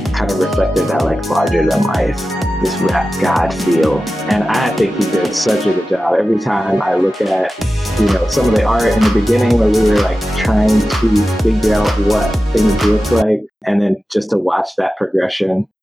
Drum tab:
CC |----------------|----------------|----------------|----------------|
RD |----------------|----------------|----------------|----------------|
HH |x-oxx-oxx-oxx-ox|x-oxx-oxx-oxx-ox|x-oxx-oxx-oxx-ox|----------------|
SH |x-xxx-xxx-xxx-xx|x-xxx-xxx-xxx-xx|x-xxx-xxx-xxx-xx|----------------|
CP |----------------|----------------|----------------|----------------|
SD |o--o--o-o-----o-|o-----o-o--o--o-|o-o-o-o-o-o-o-o-|------------oo-o|
BD |o---o---o---o---|o---o---o---o---|o---o---o---o---|----------------|

CC |x---------------|----------------|----------------|
RD |x---x---x---x---|x---x---x---x---|x---x---x---x---|
HH |x-oxx-oxx-oxx-ox|x-oxx-oxx-oxx-ox|x-oxx-oxx-oxx-ox|
SH |x-xxx-xxx-xxx-xx|x-xxx-xxx-xxx-xx|x-xxx-xxx-xxx-xx|
CP |----x-------x---|----x-------x---|----x-------x---|
SD |----------------|----------------|----------------|
BD |o---o---o---o---|o---o---o---o---|o---o---o---o---|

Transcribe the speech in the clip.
kind of reflected that like larger than life, this rap god feel. And I think he did such a good job. Every time I look at you know, some of the art in the beginning where we were like trying to figure out what things looked like, and then just to watch that progression